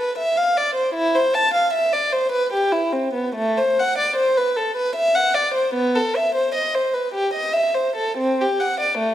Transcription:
0.00 0.17 B4 medium
0.18 0.36 E5 medium
0.37 0.56 F5 medium
0.57 0.76 D5 medium
0.75 0.94 C5 medium
0.94 1.14 E4 medium
1.15 1.34 C5 medium
1.34 1.53 A5 medium
1.54 1.73 F5 medium
1.73 1.92 E5 medium
1.93 2.12 D5 medium
2.12 2.32 C5 medium
2.32 2.52 B4 medium
2.53 2.72 G4 medium
2.72 2.93 E4 medium
2.93 3.13 C4 medium
3.13 3.34 B3 medium
3.35 3.56 A3 medium
3.57 3.77 C5 medium
3.79 3.98 F#5 medium
3.98 4.17 D5 medium
4.16 4.36 C5 medium
4.37 4.57 B4 medium
4.56 4.76 A4 medium
4.76 4.95 B4 medium
4.96 5.15 E5 medium
5.15 5.35 F#5 medium
5.34 5.54 D5 medium
5.54 5.74 C5 medium
5.74 5.94 B3 medium
5.96 6.15 A4 medium
6.16 6.35 E5 medium
6.35 6.54 C5 medium
6.55 6.74 D#5 medium
6.75 6.94 C5 medium
6.94 7.14 B4 medium
7.14 7.33 G4 medium
7.34 7.53 D#5 medium
7.53 7.74 E5 medium
7.74 7.95 C5 medium
7.96 8.16 A4 medium
8.17 8.38 C4 medium
8.41 8.60 G4 medium
8.60 8.79 F#5 medium
8.80 8.99 D5 medium
8.98 9.14 A3 medium

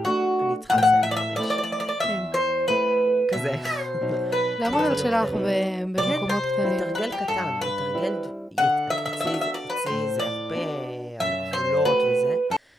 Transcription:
0.05 0.59 A3 medium
0.05 0.59 D4 soft
0.05 0.52 F#4 medium
0.05 0.59 F#4 medium
0.70 1.36 A2 medium
0.70 0.78 F#5 loud
0.78 0.82 G5 medium
0.83 1.02 F#5 loud
1.03 1.11 E5 medium
1.11 1.16 D5 medium
1.17 1.35 E5 medium
1.36 1.91 A3 soft
1.36 1.91 C4 soft
1.36 1.91 E4 medium
1.36 1.42 D5 medium
1.43 1.49 D5 medium
1.50 1.57 D5 medium
1.58 1.62 D5 medium
1.64 1.71 D5 medium
1.72 1.79 D5 medium
1.80 1.87 D5 medium
1.89 1.98 D5 medium
2.00 2.68 E2 medium
2.00 2.33 E5 medium
2.34 2.66 C5 medium
2.68 3.22 A3 soft
2.68 3.22 C4 soft
2.68 3.22 E4 medium
2.68 3.31 B4 medium
3.33 3.99 B2 medium
3.33 3.65 E5 loud
3.65 4.29 C5 medium
4.01 4.54 B2 soft
4.01 4.54 F#3 soft
4.01 4.54 D#4 medium
4.32 4.64 B4 medium
4.65 5.31 F#2 medium
4.65 4.72 B4 medium
4.73 4.80 A4 medium
4.79 5.60 B4 medium
5.32 5.85 F#3 soft
5.32 5.85 B3 soft
5.32 5.85 D#4 medium
5.97 6.61 C3 medium
5.97 6.29 D5 loud
6.29 6.92 C5 medium
6.63 7.16 G3 soft
6.63 7.16 C4 soft
6.63 7.16 E4 soft
6.95 7.11 B4 medium
7.12 7.28 G4 medium
7.28 7.92 G2 medium
7.28 7.59 A4 medium
7.61 8.23 B4 medium
7.94 8.46 G3 soft
7.94 8.46 C4 soft
7.94 8.47 E4 soft
8.58 9.23 D3 medium
8.58 8.90 F#5 loud
8.90 8.97 E5 medium
8.98 9.04 E5 medium
9.06 9.12 E5 medium
9.13 9.19 E5 medium
9.20 9.76 B3 soft
9.20 9.26 E5 medium
9.25 9.77 D4 soft
9.25 9.77 F#4 soft
9.25 9.33 E5 medium
9.34 9.40 E5 medium
9.41 9.50 E5 medium
9.54 9.71 D5 medium
9.70 9.86 B4 medium
9.86 10.53 A2 medium
9.86 10.18 C5 medium
10.19 10.82 D5 medium
10.55 11.07 B3 soft
10.55 11.07 D4 soft
10.55 11.07 F#4 medium
11.20 11.83 F#2 medium
11.20 11.54 E5 medium
11.53 11.83 C5 medium
11.85 12.37 A3 soft
11.85 12.37 C4 soft
11.85 12.37 F#4 medium
11.85 12.46 B4 medium
12.50 12.57 F#2 medium
12.50 12.57 A4 medium

